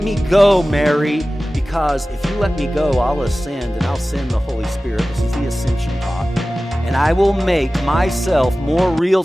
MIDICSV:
0, 0, Header, 1, 7, 480
1, 0, Start_track
1, 0, Key_signature, -5, "minor"
1, 0, Tempo, 689655
1, 1073, Time_signature, 4, 2, 24, 8
1, 6258, End_track
2, 0, Start_track
2, 0, Title_t, "Soft synth lead"
2, 0, Program_c, 0, 80
2, 253, Note_on_c, 0, 78, 95
2, 463, Note_off_c, 0, 78, 0
2, 494, Note_on_c, 0, 78, 93
2, 703, Note_off_c, 0, 78, 0
2, 1213, Note_on_c, 0, 77, 99
2, 1524, Note_off_c, 0, 77, 0
2, 1563, Note_on_c, 0, 77, 95
2, 1891, Note_off_c, 0, 77, 0
2, 2998, Note_on_c, 0, 73, 105
2, 3328, Note_off_c, 0, 73, 0
2, 4093, Note_on_c, 0, 77, 94
2, 4303, Note_off_c, 0, 77, 0
2, 4335, Note_on_c, 0, 77, 93
2, 4544, Note_off_c, 0, 77, 0
2, 5055, Note_on_c, 0, 74, 100
2, 5365, Note_off_c, 0, 74, 0
2, 5397, Note_on_c, 0, 74, 90
2, 5728, Note_off_c, 0, 74, 0
2, 6258, End_track
3, 0, Start_track
3, 0, Title_t, "Violin section"
3, 0, Program_c, 1, 48
3, 0, Note_on_c, 1, 63, 94
3, 0, Note_on_c, 1, 66, 82
3, 0, Note_on_c, 1, 70, 77
3, 1043, Note_off_c, 1, 70, 0
3, 1053, Note_off_c, 1, 66, 0
3, 1054, Note_off_c, 1, 63, 0
3, 1077, Note_on_c, 1, 65, 90
3, 1078, Note_on_c, 1, 68, 84
3, 1078, Note_on_c, 1, 72, 96
3, 2976, Note_off_c, 1, 65, 0
3, 2976, Note_off_c, 1, 68, 0
3, 2976, Note_off_c, 1, 72, 0
3, 2996, Note_on_c, 1, 73, 83
3, 2997, Note_on_c, 1, 70, 78
3, 2997, Note_on_c, 1, 77, 89
3, 2999, Note_on_c, 1, 58, 90
3, 4895, Note_off_c, 1, 73, 0
3, 4896, Note_off_c, 1, 70, 0
3, 4916, Note_on_c, 1, 70, 81
3, 4919, Note_on_c, 1, 74, 78
3, 6258, Note_off_c, 1, 58, 0
3, 6258, Note_off_c, 1, 70, 0
3, 6258, Note_off_c, 1, 74, 0
3, 6258, Note_off_c, 1, 77, 0
3, 6258, End_track
4, 0, Start_track
4, 0, Title_t, "Tine electric piano"
4, 0, Program_c, 2, 4
4, 0, Note_on_c, 2, 51, 89
4, 0, Note_on_c, 2, 58, 82
4, 0, Note_on_c, 2, 66, 88
4, 0, Note_on_c, 2, 75, 104
4, 451, Note_off_c, 2, 51, 0
4, 456, Note_off_c, 2, 58, 0
4, 459, Note_off_c, 2, 66, 0
4, 463, Note_off_c, 2, 75, 0
4, 477, Note_on_c, 2, 51, 88
4, 483, Note_on_c, 2, 58, 78
4, 492, Note_on_c, 2, 66, 71
4, 501, Note_on_c, 2, 78, 90
4, 1056, Note_off_c, 2, 51, 0
4, 1059, Note_off_c, 2, 58, 0
4, 1063, Note_off_c, 2, 66, 0
4, 1068, Note_off_c, 2, 78, 0
4, 1672, Note_on_c, 2, 53, 88
4, 1679, Note_on_c, 2, 65, 75
4, 1687, Note_on_c, 2, 68, 77
4, 1696, Note_on_c, 2, 72, 96
4, 2373, Note_off_c, 2, 53, 0
4, 2376, Note_off_c, 2, 65, 0
4, 2380, Note_off_c, 2, 68, 0
4, 2384, Note_off_c, 2, 72, 0
4, 3594, Note_on_c, 2, 46, 86
4, 3602, Note_on_c, 2, 58, 75
4, 3610, Note_on_c, 2, 65, 81
4, 3619, Note_on_c, 2, 73, 93
4, 4293, Note_off_c, 2, 46, 0
4, 4297, Note_off_c, 2, 58, 0
4, 4301, Note_off_c, 2, 65, 0
4, 4306, Note_off_c, 2, 73, 0
4, 4311, Note_on_c, 2, 46, 81
4, 4319, Note_on_c, 2, 58, 72
4, 4326, Note_on_c, 2, 65, 77
4, 4333, Note_on_c, 2, 77, 91
4, 4893, Note_off_c, 2, 46, 0
4, 4897, Note_off_c, 2, 58, 0
4, 4900, Note_off_c, 2, 65, 0
4, 4904, Note_off_c, 2, 77, 0
4, 5514, Note_on_c, 2, 46, 90
4, 5521, Note_on_c, 2, 58, 83
4, 5527, Note_on_c, 2, 65, 85
4, 5536, Note_on_c, 2, 74, 98
4, 6213, Note_off_c, 2, 46, 0
4, 6217, Note_off_c, 2, 58, 0
4, 6220, Note_off_c, 2, 65, 0
4, 6224, Note_off_c, 2, 74, 0
4, 6232, Note_on_c, 2, 46, 86
4, 6258, Note_off_c, 2, 46, 0
4, 6258, End_track
5, 0, Start_track
5, 0, Title_t, "Sub bass"
5, 0, Program_c, 3, 38
5, 0, Note_on_c, 3, 27, 90
5, 461, Note_off_c, 3, 27, 0
5, 836, Note_on_c, 3, 32, 85
5, 1049, Note_off_c, 3, 32, 0
5, 1077, Note_on_c, 3, 29, 105
5, 1422, Note_off_c, 3, 29, 0
5, 1451, Note_on_c, 3, 29, 97
5, 2383, Note_off_c, 3, 29, 0
5, 2514, Note_on_c, 3, 32, 99
5, 2631, Note_off_c, 3, 32, 0
5, 2650, Note_on_c, 3, 41, 78
5, 2742, Note_off_c, 3, 41, 0
5, 2755, Note_on_c, 3, 34, 96
5, 2968, Note_off_c, 3, 34, 0
5, 2995, Note_on_c, 3, 34, 99
5, 3341, Note_off_c, 3, 34, 0
5, 3372, Note_on_c, 3, 34, 93
5, 4303, Note_off_c, 3, 34, 0
5, 4674, Note_on_c, 3, 39, 85
5, 4888, Note_off_c, 3, 39, 0
5, 4912, Note_on_c, 3, 34, 106
5, 5260, Note_off_c, 3, 34, 0
5, 5287, Note_on_c, 3, 34, 94
5, 6221, Note_off_c, 3, 34, 0
5, 6258, End_track
6, 0, Start_track
6, 0, Title_t, "Darbuka"
6, 2996, Note_on_c, 9, 63, 53
6, 3065, Note_off_c, 9, 63, 0
6, 3125, Note_on_c, 9, 63, 35
6, 3195, Note_off_c, 9, 63, 0
6, 3225, Note_on_c, 9, 63, 93
6, 3294, Note_off_c, 9, 63, 0
6, 3368, Note_on_c, 9, 63, 34
6, 3437, Note_off_c, 9, 63, 0
6, 3469, Note_on_c, 9, 63, 50
6, 3538, Note_off_c, 9, 63, 0
6, 3600, Note_on_c, 9, 63, 38
6, 3670, Note_off_c, 9, 63, 0
6, 3710, Note_on_c, 9, 63, 96
6, 3715, Note_on_c, 9, 64, 69
6, 3779, Note_off_c, 9, 63, 0
6, 3785, Note_off_c, 9, 64, 0
6, 3843, Note_on_c, 9, 63, 40
6, 3912, Note_off_c, 9, 63, 0
6, 3953, Note_on_c, 9, 63, 52
6, 4022, Note_off_c, 9, 63, 0
6, 4190, Note_on_c, 9, 63, 101
6, 4260, Note_off_c, 9, 63, 0
6, 4322, Note_on_c, 9, 63, 35
6, 4392, Note_off_c, 9, 63, 0
6, 4432, Note_on_c, 9, 63, 53
6, 4502, Note_off_c, 9, 63, 0
6, 4565, Note_on_c, 9, 63, 37
6, 4634, Note_off_c, 9, 63, 0
6, 4675, Note_on_c, 9, 63, 94
6, 4745, Note_off_c, 9, 63, 0
6, 4803, Note_on_c, 9, 63, 36
6, 4872, Note_off_c, 9, 63, 0
6, 4909, Note_on_c, 9, 63, 45
6, 4979, Note_off_c, 9, 63, 0
6, 5038, Note_on_c, 9, 63, 33
6, 5108, Note_off_c, 9, 63, 0
6, 5144, Note_on_c, 9, 63, 86
6, 5213, Note_off_c, 9, 63, 0
6, 5277, Note_on_c, 9, 63, 37
6, 5347, Note_off_c, 9, 63, 0
6, 5383, Note_on_c, 9, 63, 51
6, 5452, Note_off_c, 9, 63, 0
6, 5516, Note_on_c, 9, 63, 36
6, 5586, Note_off_c, 9, 63, 0
6, 5620, Note_on_c, 9, 63, 83
6, 5625, Note_on_c, 9, 64, 74
6, 5690, Note_off_c, 9, 63, 0
6, 5694, Note_off_c, 9, 64, 0
6, 5761, Note_on_c, 9, 63, 41
6, 5831, Note_off_c, 9, 63, 0
6, 5866, Note_on_c, 9, 63, 53
6, 5936, Note_off_c, 9, 63, 0
6, 6103, Note_on_c, 9, 63, 103
6, 6173, Note_off_c, 9, 63, 0
6, 6258, End_track
7, 0, Start_track
7, 0, Title_t, "Drums"
7, 12, Note_on_c, 9, 42, 41
7, 82, Note_off_c, 9, 42, 0
7, 116, Note_on_c, 9, 36, 107
7, 118, Note_on_c, 9, 42, 86
7, 186, Note_off_c, 9, 36, 0
7, 187, Note_off_c, 9, 42, 0
7, 256, Note_on_c, 9, 38, 36
7, 326, Note_off_c, 9, 38, 0
7, 355, Note_on_c, 9, 46, 80
7, 425, Note_off_c, 9, 46, 0
7, 488, Note_on_c, 9, 36, 96
7, 558, Note_off_c, 9, 36, 0
7, 597, Note_on_c, 9, 42, 85
7, 601, Note_on_c, 9, 38, 114
7, 667, Note_off_c, 9, 42, 0
7, 671, Note_off_c, 9, 38, 0
7, 731, Note_on_c, 9, 38, 51
7, 801, Note_off_c, 9, 38, 0
7, 836, Note_on_c, 9, 42, 73
7, 905, Note_off_c, 9, 42, 0
7, 975, Note_on_c, 9, 38, 48
7, 1045, Note_off_c, 9, 38, 0
7, 1076, Note_on_c, 9, 36, 108
7, 1076, Note_on_c, 9, 42, 83
7, 1145, Note_off_c, 9, 36, 0
7, 1145, Note_off_c, 9, 42, 0
7, 1208, Note_on_c, 9, 42, 45
7, 1278, Note_off_c, 9, 42, 0
7, 1315, Note_on_c, 9, 42, 69
7, 1384, Note_off_c, 9, 42, 0
7, 1556, Note_on_c, 9, 42, 92
7, 1560, Note_on_c, 9, 38, 117
7, 1625, Note_off_c, 9, 42, 0
7, 1629, Note_off_c, 9, 38, 0
7, 1688, Note_on_c, 9, 36, 94
7, 1757, Note_off_c, 9, 36, 0
7, 1796, Note_on_c, 9, 42, 70
7, 1865, Note_off_c, 9, 42, 0
7, 1929, Note_on_c, 9, 42, 41
7, 1998, Note_off_c, 9, 42, 0
7, 2036, Note_on_c, 9, 36, 108
7, 2037, Note_on_c, 9, 42, 84
7, 2106, Note_off_c, 9, 36, 0
7, 2106, Note_off_c, 9, 42, 0
7, 2275, Note_on_c, 9, 36, 100
7, 2275, Note_on_c, 9, 42, 69
7, 2344, Note_off_c, 9, 42, 0
7, 2345, Note_off_c, 9, 36, 0
7, 2514, Note_on_c, 9, 42, 86
7, 2584, Note_off_c, 9, 42, 0
7, 2650, Note_on_c, 9, 38, 113
7, 2719, Note_off_c, 9, 38, 0
7, 2752, Note_on_c, 9, 42, 73
7, 2821, Note_off_c, 9, 42, 0
7, 2892, Note_on_c, 9, 38, 58
7, 2961, Note_off_c, 9, 38, 0
7, 2992, Note_on_c, 9, 42, 87
7, 2993, Note_on_c, 9, 36, 109
7, 3062, Note_off_c, 9, 42, 0
7, 3063, Note_off_c, 9, 36, 0
7, 3126, Note_on_c, 9, 42, 44
7, 3195, Note_off_c, 9, 42, 0
7, 3232, Note_on_c, 9, 42, 68
7, 3237, Note_on_c, 9, 38, 40
7, 3302, Note_off_c, 9, 42, 0
7, 3306, Note_off_c, 9, 38, 0
7, 3470, Note_on_c, 9, 42, 85
7, 3474, Note_on_c, 9, 38, 115
7, 3539, Note_off_c, 9, 42, 0
7, 3543, Note_off_c, 9, 38, 0
7, 3605, Note_on_c, 9, 36, 93
7, 3675, Note_off_c, 9, 36, 0
7, 3711, Note_on_c, 9, 42, 73
7, 3780, Note_off_c, 9, 42, 0
7, 3842, Note_on_c, 9, 42, 43
7, 3912, Note_off_c, 9, 42, 0
7, 3949, Note_on_c, 9, 42, 87
7, 3951, Note_on_c, 9, 36, 111
7, 4018, Note_off_c, 9, 42, 0
7, 4021, Note_off_c, 9, 36, 0
7, 4088, Note_on_c, 9, 38, 39
7, 4157, Note_off_c, 9, 38, 0
7, 4189, Note_on_c, 9, 46, 77
7, 4258, Note_off_c, 9, 46, 0
7, 4324, Note_on_c, 9, 36, 98
7, 4394, Note_off_c, 9, 36, 0
7, 4427, Note_on_c, 9, 42, 81
7, 4431, Note_on_c, 9, 38, 117
7, 4497, Note_off_c, 9, 42, 0
7, 4501, Note_off_c, 9, 38, 0
7, 4566, Note_on_c, 9, 38, 53
7, 4636, Note_off_c, 9, 38, 0
7, 4671, Note_on_c, 9, 42, 71
7, 4741, Note_off_c, 9, 42, 0
7, 4810, Note_on_c, 9, 38, 51
7, 4880, Note_off_c, 9, 38, 0
7, 4910, Note_on_c, 9, 42, 83
7, 4911, Note_on_c, 9, 36, 102
7, 4979, Note_off_c, 9, 42, 0
7, 4981, Note_off_c, 9, 36, 0
7, 5046, Note_on_c, 9, 42, 44
7, 5116, Note_off_c, 9, 42, 0
7, 5153, Note_on_c, 9, 42, 69
7, 5223, Note_off_c, 9, 42, 0
7, 5390, Note_on_c, 9, 42, 88
7, 5394, Note_on_c, 9, 38, 114
7, 5459, Note_off_c, 9, 42, 0
7, 5464, Note_off_c, 9, 38, 0
7, 5525, Note_on_c, 9, 36, 102
7, 5595, Note_off_c, 9, 36, 0
7, 5632, Note_on_c, 9, 42, 70
7, 5701, Note_off_c, 9, 42, 0
7, 5766, Note_on_c, 9, 42, 44
7, 5835, Note_off_c, 9, 42, 0
7, 5871, Note_on_c, 9, 42, 84
7, 5872, Note_on_c, 9, 36, 112
7, 5941, Note_off_c, 9, 42, 0
7, 5942, Note_off_c, 9, 36, 0
7, 6113, Note_on_c, 9, 42, 86
7, 6117, Note_on_c, 9, 38, 109
7, 6183, Note_off_c, 9, 42, 0
7, 6187, Note_off_c, 9, 38, 0
7, 6258, End_track
0, 0, End_of_file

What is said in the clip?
me go, Mary, because if you let me go, I'll ascend and I'll send the Holy Spirit. This is the ascension talk. And I will make myself more real